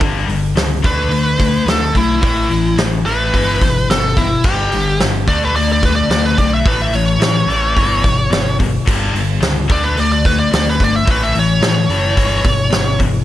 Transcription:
0.00 G1 G2 D3 G3, kick, open hi-hat
0.27 G1 G2 D3, open hi-hat
0.56 C#2 G2 D3, snare, open hi-hat
0.82 D2 D3 A3 D4 B4, kick, open hi-hat
1.09 D2 D3 A3, open hi-hat
1.39 D3 A3, kick, open hi-hat
1.66 D2 D3 A3 A4, snare, open hi-hat
1.93 B1 D3 A3, kick, open hi-hat
1.97 E4
2.21 A1 A2 E3 A3 E4, kick, open hi-hat
2.50 A1 A2 E3, open hi-hat
2.77 A1 A2 E3, snare, open hi-hat
3.06 A1 A2 E3 A3 B4, open hi-hat
3.33 G1 E2 B2 E3, kick, open hi-hat
3.61 G1 E2 B2, kick, open hi-hat
3.90 G1 E2 B2 A4, snare, open hi-hat
4.17 E2 B2 E4, kick, open hi-hat
4.44 G1 G2 D3 G3 G4, kick, crash
4.72 G1 G2 D3, open hi-hat
5.00 G1 G2 D3, snare, open hi-hat
5.27 D2 D3 A3 D4 D5, kick, open hi-hat
5.45 B4
5.54 D2 D3 A3 D5, open hi-hat
5.72 D5
5.83 D3 A3 B4, kick, open hi-hat
5.96 D5
6.10 D2 D3 A3 D5, snare, open hi-hat
6.26 B4
6.38 B1 D3 A3 D5, kick, open hi-hat
6.54 E5
6.65 A1 A2 E3 A3 B4, kick, open hi-hat
6.82 E5
6.91 A1 A2 E3 C#5, open hi-hat
7.19 A1 A2 E3, snare, open hi-hat
7.48 A1 A2 E3 A3, open hi-hat
7.76 G1 E2 B2 E3, kick, open hi-hat
8.04 G1 E2 B2, kick, open hi-hat
8.30 G1 E2 B2, snare, open hi-hat
8.59 E2 B2, kick, open hi-hat
8.86 G1 G2 D3 G3, kick, crash
9.14 G1 G2 D3, open hi-hat
9.40 C#2 G2 D3, snare, open hi-hat
9.68 D2 D3 A3 D4 D5, kick, open hi-hat
9.84 B4
9.96 D2 D3 A3 D5, open hi-hat
10.12 D5
10.25 D3 A3 B4, kick, open hi-hat
10.39 D5
10.51 D2 D3 A3 D5, snare, open hi-hat
10.70 B4
10.80 G1 D3 A3 D5, kick, open hi-hat
10.96 E5
11.05 A1 A2 E3 A3, kick, open hi-hat
11.11 B4
11.23 E5
11.34 A1 A2 E3, open hi-hat
11.39 C#5
11.61 A1 A2 E3, snare, open hi-hat
11.90 F#1 A2 E3 A3, open hi-hat
12.16 G1 E2 B2 E3, kick, open hi-hat
12.42 G1 E2 B2, kick, open hi-hat
12.70 G1 E2 B2, snare, open hi-hat
12.99 E2 B2, kick, open hi-hat

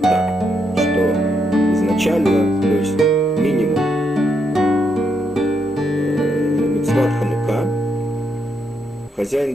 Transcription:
0.04 F#2 F#5
0.40 A3
0.77 A3 D4 D5
1.14 F#3
1.52 A3 D4
1.89 A3
2.25 G2 G4
2.62 G3 A#3
2.99 D#3 A#4
3.37 G3 A#3
3.76 D3 F#4
4.16 A3 D4
4.55 G2 F#4
4.96 A#3
5.36 A#3 D4 G4
5.76 D3
6.17 A#3 D4
6.58 A#3
6.88 A#2 A#3
6.94 D4

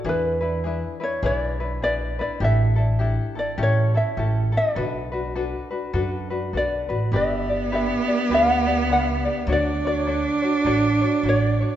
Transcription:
0.04 E2 D4 E4 G#4 B4
0.09 B4
0.41 D4 E4 B4
0.64 D4 E4 G#4 B4
1.00 D4 E4 B4 C#5
1.23 B1 D4 E4 G#4 B4 C#5
1.37 D5
1.60 D4 E4 B4
1.81 A#1 D4 E4 G#4 B4 D5
2.19 D4 E4 B4 D5
2.40 A1 D4 E4 G4 A4
2.44 E5
2.76 D4 E4 A4
2.99 D4 E4 G4 A4
3.35 D4 E4 A4 D5
3.58 A1 C#4 E4 G4 A4
3.63 C#5
3.94 C#4 E4 A4 E5
4.17 A1 C#4 E4 G4 A4
4.52 C#4 E4 A4
4.57 D5
4.75 B1 D4 F#4 A4 B4
5.12 D4 F#4 B4
5.35 D4 F#4 A4 B4
5.71 D4 F#4 B4
5.93 F#2 D4 F#4 A4 B4
6.30 D4 F#4 B4
6.53 B1 D4 F#4 A4 B4
6.57 D5
6.89 A1 D4 F#4 B4
7.12 G1 B3 D4 G4 B4 D5
7.16 E5
7.49 D4 G4 D5
7.72 D4 G4 B4 D5 E5
8.08 D4 G4 D5
8.29 D2 D4 G4 B4 D5
8.34 F#5
8.67 D4 G4 D5
8.88 C#2 D4 G4 B4 D5
8.93 E5
9.25 D4 G4 D5
9.47 D2 D4 F#4 A4 C#5
9.52 D5
9.85 D4 F#4 C#5
10.07 D4 F#4 A4 C#5
10.42 D4 F#4 C#5
10.65 A1 D4 F#4 A4 C#5
11.02 D4 F#4 C#5
11.23 A1 D4 F#4 A4 C#5
11.29 D5
11.61 D4 F#4 C#5

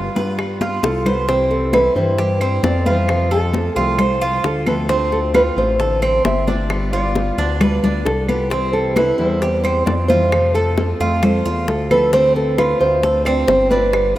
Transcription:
Already playing: G3 B3 F4
0.15 G2 B3 F4 B4, high bongo, high conga
0.38 G3 B3 F4, high bongo, high conga, claves
0.61 F4, high bongo, high conga
0.83 C2 A4, muted steel-string acoustic guitar stroke, high bongo, high conga
1.05 B3 F4 B4 C5, low bongo, low conga, claves
1.28 C3 E3 G3 C4 E4 C5, high bongo, high conga
1.51 A4, high bongo, high conga
1.72 E3 G3 C4 E4 B4, high bongo, high conga, claves
1.95 G2 E3 G3 C4 E4 C5, high conga
2.17 E3 G3 C4 E4 G4, high bongo, high conga
2.41 C4 C5, high bongo, high conga, claves
2.63 F2 D5, muted steel-string acoustic guitar stroke, high bongo, low bongo, high conga
2.85 E3 G3 C4 E4 F4 C5, high bongo, high conga
3.07 C3 F3 A3 C4 F4, high bongo, high conga, claves
3.31 A4, high conga
3.53 F3 A3 C4 F4, high bongo, high conga
3.75 C2 F3 A3 C4 F4 G4, high bongo, high conga
3.98 F3 A3 C4 F4 C5, high bongo, high conga, low conga, claves
4.21 F4, high bongo, high conga
4.43 D2 A4, muted steel-string acoustic guitar stroke, high bongo, low bongo, high conga
4.66 F3 A3 C4 F4 A4 B4, high bongo, high conga, claves
4.88 D3 A3 C4 F4 C5, high bongo, high conga
5.12 A4, high bongo, high conga
5.34 D3 A3 C4 F4 B4, high bongo, high conga, claves
5.56 A1 A3 C4 F4 C5, high conga
5.79 D3 A3 C4 F4 A4, high bongo, high conga
6.02 C4 C5, high bongo, high conga, claves
6.25 G1 E5, muted steel-string acoustic guitar stroke, high bongo, low bongo, high conga
6.47 A3 C4 D4 F4 D5, high bongo, high conga
6.69 G3 B3 F4, high bongo, high conga, claves
6.93 F4 D5, high conga
7.15 G3 B3 F4, high bongo, high conga
7.38 D2 B3 D4 F4, high bongo, high conga
7.61 G3 B3 F4 B4, high bongo, high conga, low conga, claves
7.83 D2 D4, high bongo, high conga, low conga
8.05 C2 A4, muted steel-string acoustic guitar stroke, high bongo, low bongo, high conga
8.28 B3 F4 G4 B4, high bongo, high conga, claves
8.50 C3 E3 G3 C4 E4 C5, high bongo, high conga
8.73 A4, high bongo, high conga
8.96 E3 G3 C4 E4 B4, high bongo, high conga, claves
9.18 E2 E3 G3 C4 E4 C5, high conga
9.42 E3 G3 C4 E4 G4, high bongo, high conga
9.63 C4 C5, high bongo, high conga, claves
9.86 F2 D5, muted steel-string acoustic guitar stroke, high bongo, low bongo, high conga
10.08 E3 G3 C4 E4 F4 C5, high bongo, high conga
10.32 C3 F3 A3 C4 F4, high bongo, high conga, claves
10.54 A4, high conga
10.77 F3 A3 C4 F4, high bongo, high conga
11.00 F2 F3 A3 C4 F4, high bongo, high conga
11.22 F3 A3 C4 F4 C5, high bongo, high conga, low conga, claves
11.45 E2 F4, high bongo, high conga
11.68 D2 A4, muted steel-string acoustic guitar stroke, high bongo, low bongo, high conga
11.90 F3 A3 C4 F4 A4 B4, high bongo, high conga, claves
12.12 D3 A3 C4 F4 C5, high bongo, high conga
12.36 A4, high bongo, high conga
12.57 D3 A3 C4 F4 B4, high bongo, high conga, claves
12.80 D2 A3 C4 F4 C5, high conga
13.02 D3 A3 C4 F4 A4, high bongo, high conga
13.25 C4 D5, high bongo, high conga, claves
13.47 G1 C5, muted steel-string acoustic guitar stroke, high bongo, low bongo, high conga
13.70 A3 C4 D4 F4 B4, high bongo, high conga
13.93 G3 B3 F4, high bongo, high conga, claves
14.16 B4

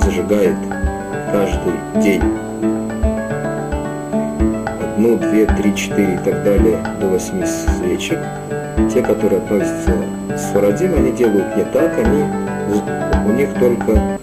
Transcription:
Already playing: A3 D4 E4 G4
0.02 G2, calabash thump, calabash click
0.17 E5
0.30 calabash click
0.45 G2 D5
0.71 C#5, calabash click
0.83 G3, calabash thump
1.00 B4
1.12 D3, calabash click
1.26 E4, calabash click
1.40 G4
1.52 D4, calabash thump, calabash click
1.67 F#4
1.95 A3
2.21 A2, calabash thump, calabash click
2.35 F#5, calabash click
2.49 calabash click
2.62 A2 E5
2.76 calabash click
2.90 D5, calabash click
3.03 A3, calabash thump, calabash click
3.17 C#5, calabash click
3.30 D3, calabash click
3.44 E4, calabash click
3.57 G4, calabash click
3.72 D4, calabash thump, calabash click
3.85 F#4
4.12 A3, calabash click
4.39 A2, calabash thump
4.54 E5
4.67 E5, calabash click
4.80 C#4 F#5
5.08 F#5
5.21 E3 D5
5.49 G2 D5, calabash thump, calabash click
5.63 D5, calabash click
5.76 calabash click
5.91 D3
6.04 G4
6.17 calabash click
6.31 D3
6.45 D5
6.58 A2, calabash thump
6.72 E5
6.85 E5, calabash click
7.00 C#4 F#5
7.28 F#5
7.41 E3 D5
7.68 G2, calabash thump, calabash click
7.81 D5, calabash click
7.95 calabash click
8.10 D3
8.23 G4
8.36 calabash click
8.50 D3
8.64 D5
8.77 A2, calabash thump
8.92 E5
9.04 E5, calabash click
9.19 C#4 F#5
9.47 F#5
9.60 E3 D5
9.87 G2 D5, calabash thump, calabash click
10.01 D5, calabash click
10.14 calabash click
10.29 D3
10.43 G4
10.55 calabash click
10.70 D3
10.84 D5
10.96 A2, calabash thump
11.24 G5, calabash click
11.38 C#4 F#5, calabash click
11.51 E5
11.65 D5
11.78 E3 C#5
11.92 B4, calabash click
12.05 G2 A4, calabash thump, calabash click
12.20 G4
12.32 A4, calabash click
12.47 D3 B4
12.60 A4
12.73 G4, calabash click
12.87 D3 F#4
13.00 E4, calabash click
13.13 G2, calabash thump, calabash click
13.28 C#5
13.41 calabash click
13.55 G2 D5
13.81 calabash click
13.95 G3, calabash thump
14.09 D5

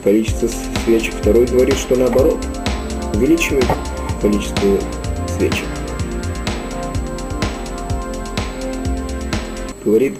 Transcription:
0.28 F1 A3 C4 F4 C5, kick, closed hi-hat
0.40 F1, closed hi-hat
0.52 F1, closed hi-hat
0.64 F1, closed hi-hat
0.76 F1, kick, snare, closed hi-hat
0.88 F1
0.99 F1 A3 C4 F4 C5, closed hi-hat
1.11 F1, closed hi-hat
1.23 C2, kick, closed hi-hat
1.35 C2, closed hi-hat
1.47 C2, closed hi-hat
1.59 C2, closed hi-hat
1.71 F1, kick, snare, closed hi-hat
1.83 F1, closed hi-hat
1.95 F1, closed hi-hat
2.07 F1, closed hi-hat
2.18 F1 A3 C4 D4 F4 C5, kick, closed hi-hat
2.31 F1, closed hi-hat
2.42 C2, closed hi-hat
2.54 F1, closed hi-hat
2.66 C2, kick, snare, closed hi-hat
2.78 C2
2.90 C2 A3 C4 F4 C5, closed hi-hat
3.02 C2, closed hi-hat
3.14 F1, kick, closed hi-hat
3.26 F1, closed hi-hat
3.38 F1, closed hi-hat
3.50 F1, kick, closed hi-hat
3.61 C2, kick, snare, closed hi-hat
3.73 C2, closed hi-hat
3.85 C2, closed hi-hat
3.97 C2, closed hi-hat
4.09 A#1 D3 F3 A#3 C4 D4 F4 C5, kick, closed hi-hat
4.21 A#1, closed hi-hat
4.33 A#1, closed hi-hat
4.45 A#1, closed hi-hat
4.57 A#1, kick, snare, closed hi-hat
4.69 A#1
4.80 A#1 A#3 D4 F4 C5, closed hi-hat
4.92 A#1, closed hi-hat
5.04 F2, kick, closed hi-hat
5.16 F2, closed hi-hat
5.28 F2, closed hi-hat
5.40 F2, closed hi-hat
5.52 A#1, kick, snare, closed hi-hat
5.64 A#1, closed hi-hat
5.76 A#1, closed hi-hat
5.88 A#1, closed hi-hat
5.99 A#1 A#3 D4 F4 C5, kick, closed hi-hat
6.11 A#1, closed hi-hat
6.23 F2, closed hi-hat
6.35 A#1, closed hi-hat
6.47 F1, kick, snare, closed hi-hat
6.59 F1
6.71 F1 A#3 D4 F4 C5, closed hi-hat
6.83 F1, closed hi-hat
6.95 F1, kick, closed hi-hat
7.07 F1, closed hi-hat
7.18 F1, closed hi-hat
7.30 F1 A#3 D4 F4 C5, kick, closed hi-hat
7.42 F1, kick, snare, closed hi-hat
7.54 F1, closed hi-hat
7.66 F1, closed hi-hat
7.78 F1, closed hi-hat
7.90 F1 A3 C4 F4 C5, kick, closed hi-hat
8.02 F1, closed hi-hat
8.14 F1, closed hi-hat
8.26 F1, closed hi-hat
8.37 F1, kick, snare, closed hi-hat
8.49 F1
8.61 F1 A3 C4 F4 C5, closed hi-hat
8.73 F1, closed hi-hat
8.85 C2, kick, closed hi-hat
8.97 C2, closed hi-hat
9.09 C2, closed hi-hat
9.21 C2, closed hi-hat
9.33 F1, kick, snare, closed hi-hat
9.45 F1, closed hi-hat
9.57 F1, closed hi-hat
9.69 F1, closed hi-hat

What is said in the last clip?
количество свечек, второй говорит, что наоборот, увеличивает количество свечек. Говорит